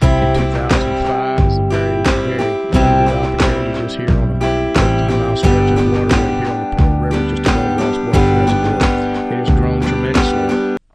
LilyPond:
<<
  \new Staff \with { instrumentName = "Steel-string acoustic guitar" } { \time 4/4 \key c \major \tempo 4 = 89 <c g c' e' g'>8 <c' e' g'>8 <g c' e' g'>4. <c' e' g'>8 <g c' e' g'>8 <c' e' g'>8 | <c g c' e' g'>8 <c' e' g'>8 <g c' e' g'>4. <c' e' g'>8 <g c' e' g'>8 <c' e' g'>8 | <g, d g b d' g'>8 <g b d' g'>8 <g b d' g'>4. <g b d' g'>8 <g b d' g'>8 <g b d' g'>8 | <g, d g b d' g'>8 <g b d' g'>8 <g b d' g'>4. <g b d' g'>8 <g b d' g'>8 <g b d' g'>8 | }
  \new Staff \with { instrumentName = "Fingered electric bass" } { \clef bass \time 4/4 \key c \major c,2 g,,2 | c,2 b,,4 a,,4 | g,,2 d,2 | g,,2 d,2 | }
  \new DrumStaff \with { instrumentName = "Drums" } \drummode { \time 4/4 <bd sn>8 sn16 sn16 <hhp bd sn>8 sn8 <bd sn>8 sn8 <hhp bd sn>8 sn8 | <bd sn>8 sn16 sn16 <hhp bd sn>8 sn8 <bd sn>8 sn8 <hhp bd sn>8 sn8 | <bd sn>8 sn16 sn16 <hhp bd sn>8 sn8 <bd sn>8 sn8 <hhp bd sn>8 sn8 | <bd sn>8 sn16 sn16 <hhp bd sn>8 sn8 <bd sn>8 sn8 <hhp bd sn>8 sn8 | }
>>